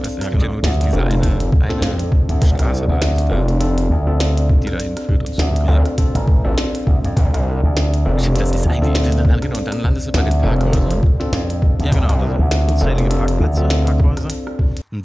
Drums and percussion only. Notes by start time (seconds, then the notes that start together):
0.04 closed hi-hat
0.21 cross-stick, closed hi-hat
0.33 kick
0.64 snare, closed hi-hat
0.81 closed hi-hat
1.11 cross-stick, closed hi-hat
1.23 kick, closed hi-hat
1.40 closed hi-hat
1.52 kick
1.70 snare
1.82 snare, closed hi-hat
1.99 closed hi-hat
2.12 kick
2.29 closed hi-hat
2.42 kick, closed hi-hat
2.59 cross-stick, closed hi-hat
3.02 snare, closed hi-hat
3.18 closed hi-hat
3.48 closed hi-hat
3.61 closed hi-hat
3.78 closed hi-hat
4.20 snare, closed hi-hat
4.38 closed hi-hat
4.49 kick
4.67 cross-stick, closed hi-hat
4.80 closed hi-hat
4.97 cross-stick, closed hi-hat
5.09 kick
5.26 closed hi-hat
5.39 snare, closed hi-hat
5.56 closed hi-hat
5.86 cross-stick, closed hi-hat
5.98 kick, closed hi-hat
6.15 closed hi-hat
6.28 kick
6.58 snare, closed hi-hat
6.75 closed hi-hat
6.87 kick
7.05 closed hi-hat
7.17 kick, closed hi-hat
7.34 cross-stick, closed hi-hat
7.77 snare, closed hi-hat
7.94 closed hi-hat
8.23 closed hi-hat
8.36 closed hi-hat
8.53 closed hi-hat
8.95 snare, closed hi-hat
9.12 closed hi-hat
9.25 kick
9.42 cross-stick, closed hi-hat
9.55 closed hi-hat
9.72 cross-stick, closed hi-hat
9.84 kick
10.14 snare, closed hi-hat
10.31 closed hi-hat
10.61 cross-stick, closed hi-hat
10.73 kick, closed hi-hat
10.91 closed hi-hat
11.03 kick
11.21 snare
11.33 snare, closed hi-hat
11.50 closed hi-hat
11.62 kick
11.80 closed hi-hat
11.92 kick, closed hi-hat
12.09 cross-stick, closed hi-hat
12.51 snare, closed hi-hat
12.69 closed hi-hat
12.98 closed hi-hat
13.11 closed hi-hat
13.28 closed hi-hat
13.70 snare, closed hi-hat
13.87 closed hi-hat
14.00 kick
14.17 cross-stick, closed hi-hat
14.30 closed hi-hat
14.47 cross-stick
14.59 kick
14.77 closed hi-hat